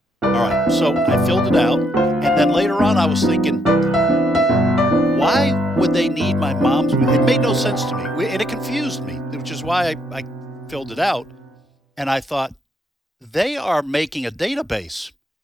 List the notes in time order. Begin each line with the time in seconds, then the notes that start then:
0.22 C2 B4 D5
0.51 E5
0.66 E3 B3 C4 D4
0.96 E5
1.08 G1 B2 D5
1.13 B4
1.37 D5
1.50 E3 B3 C4 D4 B4
1.94 D2 F4 C5
2.24 C5 F5
2.37 F3 C4 D4
2.79 G2 B3
3.22 F3 G3 B3 D#4
3.65 C2 E3 B4 D5
3.94 E5
4.09 E3 B3 C4 D4
4.35 E5
4.49 G1 B2
4.78 D5
4.91 E3 B3 C4 D4
5.22 B4 E5
5.34 G1
5.76 E3 B3 C4 D4
6.20 G1
6.60 E3 B3 C4 D4
6.92 C3
7.01 B2
7.08 D4 C5
7.17 E4
7.48 G4
7.55 B4
7.63 D5
7.73 G5
7.82 B5
7.93 D6
8.05 G6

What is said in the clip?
All right. So I filled it out. And then later on, I was thinking, why would they need my mom's? It made no sense to me, and it confused me, which is why I, I filled it out, and I thought they are making a database,